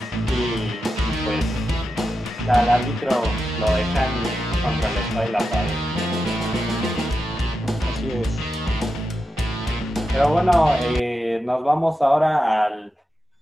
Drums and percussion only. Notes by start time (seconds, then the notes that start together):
0.00 crash
0.28 kick, crash
0.57 crash
0.85 snare, crash
0.99 kick
1.13 crash
1.41 kick, crash
1.69 kick, crash
1.97 snare, crash
2.26 crash
2.54 kick, crash
2.82 crash
3.10 snare, crash
3.25 kick
3.38 crash
3.67 kick, crash
3.95 kick, crash
4.24 snare, crash
4.53 kick, crash
4.82 kick, crash
4.96 kick
5.11 crash
5.40 snare, crash
5.54 kick
5.68 crash
5.97 snare
6.12 snare
6.26 snare
6.40 snare
6.54 snare
6.68 snare
6.83 snare
6.98 snare
7.11 kick, ride
7.39 kick, ride
7.67 snare, ride
7.82 kick
7.96 ride
8.24 kick, ride
8.53 ride
8.68 kick
8.81 snare, ride
9.10 ride
9.39 kick, ride
9.67 kick, ride
9.95 snare, ride
10.10 kick
10.24 ride
10.53 kick, ride
10.81 ride
10.95 kick, snare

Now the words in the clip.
y, pues al árbitro lo dejan contra la espada y la pared. Así es. Pero bueno, eh, nos vamos ahora al,